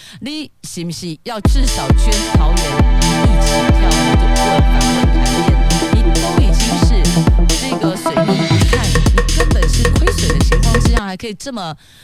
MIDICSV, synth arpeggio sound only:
0, 0, Header, 1, 2, 480
1, 0, Start_track
1, 0, Tempo, 447761
1, 1555, Time_signature, 4, 2, 24, 8
1, 11779, End_track
2, 0, Start_track
2, 0, Title_t, "Synth arpeggio sound"
2, 0, Program_c, 0, 84
2, 5395, Note_on_c, 0, 53, 85
2, 5450, Note_off_c, 0, 53, 0
2, 5518, Note_on_c, 0, 52, 74
2, 5570, Note_off_c, 0, 52, 0
2, 5759, Note_on_c, 0, 53, 74
2, 5811, Note_off_c, 0, 53, 0
2, 5876, Note_on_c, 0, 52, 84
2, 5930, Note_off_c, 0, 52, 0
2, 6116, Note_on_c, 0, 53, 75
2, 6171, Note_off_c, 0, 53, 0
2, 6239, Note_on_c, 0, 52, 75
2, 6291, Note_off_c, 0, 52, 0
2, 6479, Note_on_c, 0, 53, 76
2, 6531, Note_off_c, 0, 53, 0
2, 6595, Note_on_c, 0, 52, 75
2, 6650, Note_off_c, 0, 52, 0
2, 6836, Note_on_c, 0, 53, 85
2, 6891, Note_off_c, 0, 53, 0
2, 6959, Note_on_c, 0, 52, 75
2, 7011, Note_off_c, 0, 52, 0
2, 7198, Note_on_c, 0, 53, 77
2, 7250, Note_off_c, 0, 53, 0
2, 7315, Note_on_c, 0, 52, 84
2, 7370, Note_off_c, 0, 52, 0
2, 7555, Note_on_c, 0, 53, 76
2, 7610, Note_off_c, 0, 53, 0
2, 7678, Note_on_c, 0, 52, 76
2, 7731, Note_off_c, 0, 52, 0
2, 7918, Note_on_c, 0, 53, 81
2, 7970, Note_off_c, 0, 53, 0
2, 8035, Note_on_c, 0, 52, 78
2, 8090, Note_off_c, 0, 52, 0
2, 8274, Note_on_c, 0, 53, 82
2, 8330, Note_off_c, 0, 53, 0
2, 8398, Note_on_c, 0, 52, 74
2, 8450, Note_off_c, 0, 52, 0
2, 8638, Note_on_c, 0, 64, 74
2, 8669, Note_off_c, 0, 64, 0
2, 8755, Note_on_c, 0, 64, 101
2, 8810, Note_off_c, 0, 64, 0
2, 8877, Note_on_c, 0, 55, 79
2, 8930, Note_off_c, 0, 55, 0
2, 8994, Note_on_c, 0, 52, 73
2, 9050, Note_off_c, 0, 52, 0
2, 9118, Note_on_c, 0, 52, 82
2, 9170, Note_off_c, 0, 52, 0
2, 9234, Note_on_c, 0, 52, 82
2, 9290, Note_off_c, 0, 52, 0
2, 9475, Note_on_c, 0, 53, 76
2, 9530, Note_off_c, 0, 53, 0
2, 9598, Note_on_c, 0, 52, 77
2, 9650, Note_off_c, 0, 52, 0
2, 9838, Note_on_c, 0, 53, 76
2, 9890, Note_off_c, 0, 53, 0
2, 9954, Note_on_c, 0, 52, 77
2, 10010, Note_off_c, 0, 52, 0
2, 10195, Note_on_c, 0, 53, 80
2, 10250, Note_off_c, 0, 53, 0
2, 10318, Note_on_c, 0, 52, 75
2, 10371, Note_off_c, 0, 52, 0
2, 10558, Note_on_c, 0, 53, 75
2, 10610, Note_off_c, 0, 53, 0
2, 10674, Note_on_c, 0, 52, 83
2, 10730, Note_off_c, 0, 52, 0
2, 10914, Note_on_c, 0, 53, 78
2, 10970, Note_off_c, 0, 53, 0
2, 11038, Note_on_c, 0, 52, 81
2, 11090, Note_off_c, 0, 52, 0
2, 11278, Note_on_c, 0, 53, 73
2, 11330, Note_off_c, 0, 53, 0
2, 11394, Note_on_c, 0, 52, 77
2, 11450, Note_off_c, 0, 52, 0
2, 11635, Note_on_c, 0, 53, 86
2, 11690, Note_off_c, 0, 53, 0
2, 11779, End_track
0, 0, End_of_file